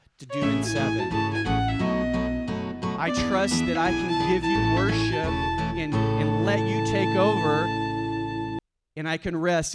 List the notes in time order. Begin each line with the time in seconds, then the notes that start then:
0.30 C#5
0.41 A1 C#3 E3 A3 C#4 G#4 E5
0.64 E4 F#4 G#5
0.75 C#3 E3 A3 C#4 G#4
0.99 F#4 A5
1.11 G#1 C#3 E3 A3 C#4 E4 G#4 A5
1.33 E4 G#5
1.45 A1 C#3 E3 A3 C#4 G#4 F#5
1.68 C#4 E5
1.79 B1 B2 F#3 A3 B3 D#4 F#4 D#5
2.13 B2 F#3 A3 D#4 F#4
2.47 F#1 B2 F#3 A3 D#4 F#4
2.82 B2 F#3 A3 D#4 F#4
3.06 B3 C#4 D5
3.16 E2 E3 B3 D4 G#4
3.40 B3 E5
3.51 E3 B3 D4 G#4
3.73 E4 G#5
3.85 B1 E3 B3 D4 G#4
4.07 E4 A5
4.19 E3 B3 D4 G#4
4.42 E4 A5
4.54 A1 C#3 E3 A3 C#4 A4
4.76 C#4 E5
4.88 C#3 E3 A3 C#4 E4 A4 G#5
5.10 F#4 A5
5.23 E1 C#3 E3 A3 C#4 E4 A4 A5
5.58 C#3 E3 A3 C#4 A4
5.92 A1 A2 C#3 E3 A3 C#4 E4 A4 A5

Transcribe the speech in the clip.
to do in seven. I trust that I can give you worship and, and let you take over and I can rest.